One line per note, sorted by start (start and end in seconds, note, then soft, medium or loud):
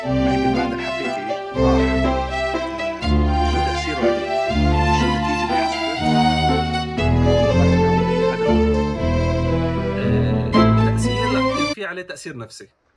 0.04 0.46 C2 medium
0.04 0.45 C3 medium
0.04 0.54 G4 medium
0.04 0.29 D5 medium
0.29 0.54 G5 medium
0.53 0.62 B3 soft
0.53 1.03 F4 soft
0.53 0.62 F4 soft
0.53 0.62 F5 medium
0.79 1.03 E5 medium
1.04 1.12 B3 soft
1.04 1.12 F4 soft
1.04 1.54 G4 soft
1.04 1.12 E5 medium
1.28 1.36 D5 soft
1.54 1.96 C2 medium
1.54 1.95 C3 medium
1.54 2.04 A4 medium
1.54 1.79 C5 medium
1.79 2.04 E5 medium
2.04 2.12 C4 soft
2.04 2.12 E4 soft
2.04 2.52 G4 medium
2.04 2.29 C5 medium
2.29 2.53 E5 medium
2.53 2.61 C4 soft
2.53 2.62 E4 soft
2.53 3.03 E4 medium
2.53 2.62 C5 medium
2.79 2.87 E5 medium
3.02 3.44 D2 medium
3.02 3.45 D2 medium
3.02 4.00 F4 medium
3.02 3.10 F5 medium
3.28 3.76 G5 medium
3.52 3.60 B3 soft
3.52 3.60 F4 soft
3.77 4.02 F5 medium
4.01 4.10 B3 soft
4.01 4.10 F4 soft
4.01 4.51 G4 medium
4.01 4.25 D5 medium
4.26 4.50 E5 medium
4.50 4.92 D2 medium
4.50 5.48 F4 medium
4.50 4.76 F5 medium
4.76 5.00 A5 medium
5.00 5.09 B3 soft
5.00 5.08 F4 soft
5.00 5.25 B5 medium
5.25 5.49 A5 medium
5.49 5.57 B3 soft
5.49 5.99 E4 medium
5.49 5.58 F4 soft
5.49 5.74 G5 medium
5.74 5.99 F5 medium
5.99 6.40 D#2 medium
5.99 6.47 D#4 medium
5.99 6.72 F#5 medium
6.48 6.56 C4 soft
6.48 6.97 F#4 medium
6.48 6.56 A4 soft
6.73 6.81 F#5 medium
6.97 7.39 E1 medium
6.97 7.38 E2 medium
6.97 7.05 B3 soft
6.97 7.05 G#4 soft
6.97 7.47 G#4 medium
6.97 7.05 E5 medium
7.22 7.46 D5 medium
7.46 7.88 F1 medium
7.46 7.88 F2 medium
7.46 8.99 A4 medium
7.46 7.72 C5 medium
7.72 7.97 A4 medium
7.97 8.05 A3 soft
7.97 8.05 A4 soft
7.97 8.22 B4 medium
8.21 8.29 C5 medium
8.46 8.90 D2 medium
8.46 8.56 A3 soft
8.46 8.56 F4 soft
8.46 8.55 D5 medium
8.72 8.97 C5 medium
8.98 9.42 E1 medium
8.98 9.42 E2 soft
8.98 10.26 E4 medium
8.98 9.50 C5 medium
9.50 9.75 E3 soft
9.50 10.28 B4 medium
9.77 10.02 G3 soft
10.02 10.45 E1 soft
10.02 10.45 E2 soft
10.02 10.28 G#3 soft
10.28 10.52 A3 soft
10.53 10.96 A1 medium
10.53 10.77 A3 medium
10.53 10.61 C4 medium
10.53 10.77 E4 medium
10.53 10.62 C5 medium
10.53 10.61 C6 medium
10.78 11.03 A3 medium
10.78 10.86 A4 medium
10.78 10.87 A5 medium
11.03 11.29 B3 medium
11.03 11.28 B4 medium
11.03 11.28 B5 medium
11.28 11.54 C4 medium
11.28 11.54 C5 medium
11.28 11.54 C6 medium
11.53 11.74 D4 medium
11.53 11.74 D5 medium
11.53 11.74 D6 medium